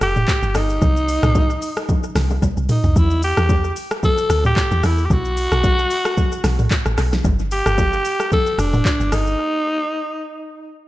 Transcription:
0.01 0.25 F1 loud
0.01 0.58 G4 loud
0.01 cross-stick medium
0.01 open hi-hat medium
0.01 shaker loud
0.16 mid tom medium
0.16 low bongo medium
0.16 shaker soft
0.28 kick medium
0.28 clap loud
0.28 high bongo medium
0.28 shaker medium
0.43 0.54 G1 medium
0.43 shaker medium
0.55 0.79 G1 loud
0.55 2.16 D#4 loud
0.55 cross-stick loud
0.55 open hi-hat medium
0.55 low bongo medium
0.55 shaker loud
0.70 shaker medium
0.82 1.19 C2 loud
0.82 kick loud
0.82 low conga medium
0.82 shaker medium
0.96 shaker soft
1.08 open hi-hat medium
1.08 shaker loud
1.23 1.58 C2 medium
1.23 cross-stick loud
1.23 mid tom medium
1.23 low bongo medium
1.23 shaker medium
1.35 kick loud
1.35 high bongo medium
1.35 low bongo medium
1.35 low conga medium
1.35 shaker loud
1.50 shaker medium
1.62 open hi-hat medium
1.62 shaker loud
1.77 cross-stick medium
1.77 shaker medium
1.89 kick loud
1.89 low conga medium
1.89 shaker medium
2.03 shaker medium
2.15 2.40 C2 loud
2.15 cross-stick loud
2.15 snare medium
2.15 open hi-hat medium
2.15 shaker loud
2.30 low bongo medium
2.30 shaker soft
2.42 2.56 B1 medium
2.42 kick medium
2.42 high tom medium
2.42 high bongo medium
2.42 shaker medium
2.57 2.68 C2 medium
2.57 shaker medium
2.69 2.99 D#4 medium
2.69 mid tom loud
2.69 open hi-hat medium
2.69 low bongo medium
2.69 shaker loud
2.84 2.95 C2 medium
2.84 floor tom loud
2.84 shaker medium
2.96 3.33 E2 loud
2.96 3.24 E4 loud
2.96 kick loud
2.96 low conga medium
2.96 shaker medium
3.10 shaker medium
3.23 3.73 G4 loud
3.23 open hi-hat medium
3.23 shaker loud
3.37 3.72 E2 loud
3.37 cross-stick loud
3.37 shaker medium
3.49 kick loud
3.49 high bongo medium
3.49 low bongo medium
3.49 low conga medium
3.49 shaker medium
3.64 shaker medium
3.76 open hi-hat medium
3.76 shaker loud
3.91 cross-stick loud
3.91 shaker medium
4.03 4.43 A4 loud
4.03 kick loud
4.03 low conga medium
4.03 shaker medium
4.18 shaker medium
4.30 4.54 D2 medium
4.30 cross-stick loud
4.30 open hi-hat medium
4.30 shaker loud
4.45 4.82 G4 loud
4.45 mid tom medium
4.45 low bongo medium
4.45 shaker soft
4.56 kick medium
4.56 clap loud
4.56 high bongo medium
4.56 shaker medium
4.71 4.82 E2 loud
4.71 shaker medium
4.83 5.08 E2 loud
4.83 5.07 E4 medium
4.83 cross-stick medium
4.83 open hi-hat medium
4.83 low bongo medium
4.83 shaker loud
4.98 shaker medium
5.06 5.13 G4 medium
5.10 5.48 B1 loud
5.10 6.99 F#4 loud
5.10 kick loud
5.10 low conga medium
5.10 shaker medium
5.25 shaker medium
5.37 open hi-hat medium
5.37 shaker loud
5.52 5.87 B1 loud
5.52 cross-stick loud
5.52 shaker medium
5.64 kick medium
5.64 high bongo medium
5.64 low bongo medium
5.64 low conga medium
5.64 shaker loud
5.79 shaker medium
5.90 open hi-hat medium
5.90 shaker loud
6.05 cross-stick loud
6.05 shaker medium
6.17 kick loud
6.17 low conga medium
6.17 shaker medium
6.32 shaker medium
6.44 6.68 B1 medium
6.44 cross-stick loud
6.44 snare medium
6.44 open hi-hat medium
6.44 shaker loud
6.59 mid tom medium
6.59 low bongo medium
6.59 shaker soft
6.71 kick medium
6.71 clap loud
6.71 high bongo medium
6.71 shaker medium
6.86 6.97 A1 loud
6.86 cross-stick medium
6.86 shaker medium
6.98 7.22 B1 medium
6.98 cross-stick loud
6.98 open hi-hat medium
6.98 low bongo medium
6.98 shaker loud
7.13 snare medium
7.13 shaker soft
7.24 7.62 G1 loud
7.24 kick loud
7.24 low conga medium
7.24 shaker medium
7.39 shaker medium
7.51 8.28 G4 loud
7.51 open hi-hat medium
7.51 shaker loud
7.66 8.01 G1 loud
7.66 cross-stick loud
7.66 shaker medium
7.78 kick loud
7.78 high bongo medium
7.78 low bongo medium
7.78 low conga medium
7.78 shaker loud
7.93 shaker medium
8.05 open hi-hat medium
8.05 shaker loud
8.20 cross-stick medium
8.20 shaker medium
8.32 8.61 A4 loud
8.32 kick loud
8.32 low conga medium
8.32 shaker medium
8.46 shaker medium
8.58 8.82 F1 loud
8.58 9.15 D4 loud
8.58 cross-stick medium
8.58 open hi-hat medium
8.58 shaker loud
8.73 mid tom medium
8.73 low bongo medium
8.73 shaker soft
8.85 kick loud
8.85 clap loud
8.85 high bongo medium
8.85 shaker medium
9.00 9.11 G1 medium
9.00 shaker medium
9.12 9.36 G1 loud
9.12 10.73 D#4 loud
9.12 cross-stick loud
9.12 open hi-hat medium
9.12 low bongo medium
9.12 shaker loud
9.27 shaker soft

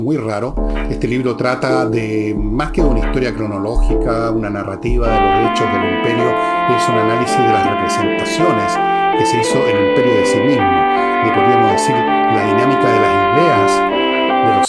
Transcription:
0.57 1.65 D2 soft
1.69 2.76 F3 soft
1.69 2.76 E4 soft
1.69 2.76 A4 soft
2.79 3.87 D2 soft
3.89 5.02 F3 soft
3.89 5.02 E4 soft
3.89 5.03 A4 soft
5.06 7.24 D2 soft
5.06 5.45 G4 soft
5.43 6.04 A2 soft
5.43 6.21 B3 medium
5.43 5.83 F4 soft
5.81 6.15 F3 soft
5.81 6.19 E4 soft
5.81 6.15 E4 soft
5.81 6.15 A4 soft
6.17 6.51 F3 soft
6.17 7.29 A3 soft
6.17 7.27 F4 soft
6.17 6.51 A4 soft
6.17 6.51 E5 soft
6.55 6.90 F3 soft
6.91 7.25 F3 soft
6.91 7.26 A4 soft
6.91 7.25 E5 soft
7.27 9.46 D2 soft
7.27 8.39 G3 soft
7.27 7.66 G4 soft
7.64 8.25 A2 soft
7.64 8.02 F4 soft
8.01 8.37 F3 soft
8.01 8.40 E4 soft
8.01 8.37 E4 soft
8.01 8.37 A4 soft
8.39 8.73 F3 soft
8.39 9.48 F3 soft
8.39 8.76 F4 soft
8.39 8.74 A4 soft
8.39 8.73 E5 soft
8.74 9.11 F3 soft
8.74 9.14 G4 soft
9.12 9.46 F3 soft
9.12 9.46 E4 soft
9.12 9.48 A4 soft
9.12 9.46 A4 soft
9.49 11.66 D2 soft
9.49 10.60 B4 medium
9.86 10.45 D3 soft
9.86 10.62 C4 medium
10.23 10.56 G3 soft
10.23 10.57 D4 soft
10.23 10.57 G4 soft
10.59 10.93 G3 soft
10.59 11.68 B3 soft
10.59 10.93 D4 soft
10.59 10.97 G4 soft
10.59 10.93 G4 soft
10.96 11.33 G3 soft
10.96 11.34 F4 soft
11.33 11.67 G3 soft
11.33 11.67 D4 soft
11.33 11.71 G4 soft
11.33 11.67 G4 soft
11.69 13.89 D2 soft
11.69 12.80 A3 medium
11.69 12.09 A4 soft
12.06 12.65 D3 soft
12.06 12.43 G4 soft
12.44 12.76 G3 soft
12.44 12.76 D4 soft
12.44 13.90 F4 medium
12.44 12.77 G4 soft
12.79 13.94 G3 medium
12.79 13.13 G3 soft
12.79 13.13 D4 soft
12.79 13.13 G4 soft
13.17 13.53 G3 soft
13.54 13.89 G3 soft
13.54 13.89 D4 soft
13.54 13.89 G4 soft
13.92 14.65 C2 medium
13.92 14.65 C4 medium
13.92 14.30 E4 soft
14.28 14.65 G2 soft
14.28 14.65 G4 soft

